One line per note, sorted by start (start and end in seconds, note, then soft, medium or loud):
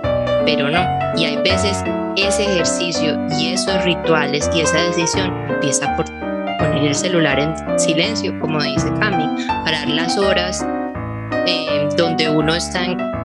0.04 0.34 B1 medium
0.04 0.25 D5 medium
0.27 0.69 D5 loud
0.39 0.63 A3 soft
0.39 0.63 B3 soft
0.39 0.64 D4 medium
0.73 1.07 F#1 medium
0.73 0.75 F5 medium
0.73 1.00 F#5 loud
1.01 1.37 E5 medium
1.12 1.36 A3 soft
1.12 1.36 B3 soft
1.12 1.37 D4 soft
1.36 1.49 D5 medium
1.49 1.80 F#2 medium
1.49 1.80 F#3 medium
1.49 1.84 E5 loud
1.85 2.09 F#3 medium
1.85 2.09 A3 soft
1.85 2.10 E4 medium
1.85 2.22 E5 medium
2.22 2.53 D2 medium
2.22 2.43 D5 medium
2.45 2.79 C5 medium
2.58 2.82 F#3 soft
2.58 2.82 C4 soft
2.58 2.82 D4 medium
2.58 2.95 E5 medium
2.94 3.26 G2 medium
2.94 3.26 B3 medium
2.94 3.31 D5 medium
3.31 3.55 G3 soft
3.31 3.55 B3 soft
3.31 3.56 F#4 soft
3.31 3.36 F#5 medium
3.55 3.66 E5 medium
3.67 3.98 D2 medium
3.67 3.98 F#3 medium
3.67 4.04 D5 medium
4.04 4.28 G3 soft
4.04 4.28 B3 soft
4.04 4.28 F#4 soft
4.04 4.41 B4 medium
4.41 4.71 F2 medium
4.41 4.62 D5 medium
4.64 5.01 C5 medium
4.76 5.01 G#3 soft
4.76 5.01 D#4 soft
4.76 5.01 F4 soft
5.01 5.51 A#4 medium
5.13 5.44 A#1 medium
5.13 5.44 D3 medium
5.49 5.74 G#3 soft
5.49 5.74 A#3 soft
5.49 5.74 C4 soft
5.49 5.74 D4 soft
5.49 5.83 C5 medium
5.85 6.17 D#2 medium
5.85 6.47 G5 medium
6.21 6.46 G3 soft
6.21 6.46 D4 soft
6.21 6.46 D#4 medium
6.47 6.59 F5 medium
6.59 6.90 A#1 medium
6.59 6.90 D3 medium
6.59 7.14 D#5 medium
6.94 7.19 G3 soft
6.94 7.19 D4 soft
6.94 7.19 D#4 soft
7.19 7.24 D#5 medium
7.30 7.62 D2 medium
7.30 7.69 E5 medium
7.66 7.91 F3 soft
7.66 7.91 C4 soft
7.66 7.92 D4 medium
7.66 8.60 D5 medium
8.03 8.35 G2 medium
8.41 8.65 G3 soft
8.41 8.65 B3 soft
8.41 8.65 F4 soft
8.64 9.15 E5 medium
8.76 9.08 C2 medium
8.76 9.08 E3 medium
9.12 9.38 B3 soft
9.12 9.38 C4 soft
9.12 9.38 E4 soft
9.12 9.50 G5 medium
9.49 9.81 G1 medium
9.49 10.05 A5 loud
9.85 10.10 B3 soft
9.85 10.10 C4 soft
9.85 10.10 E4 medium
10.03 10.09 F#5 medium
10.09 10.14 G5 medium
10.22 10.54 D2 medium
10.22 11.30 D#5 medium
10.59 10.84 C4 medium
10.59 10.84 D4 soft
10.59 10.84 D#4 soft
10.59 10.84 F#4 medium
10.95 11.26 A1 medium
11.31 11.56 C4 soft
11.31 11.56 D4 soft
11.31 11.56 D#4 soft
11.31 11.56 F#4 medium
11.31 11.69 D#5 medium
11.67 12.00 G2 medium
11.67 12.01 D5 medium
12.03 12.29 G3 soft
12.03 12.29 B3 soft
12.03 12.29 F#4 medium
12.03 12.08 F#5 medium
12.25 12.97 E5 medium
12.40 12.72 D2 medium
12.76 13.01 G3 soft
12.76 13.01 B3 soft
12.76 13.01 F#4 medium
12.99 13.24 E5 medium
13.13 13.24 A1 medium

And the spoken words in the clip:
pero no. Y hay veces ese ejercicio y esos rituales y esa decisión empieza por poner el celular en silencio, como dice Cami, parar las horas eh, donde uno está en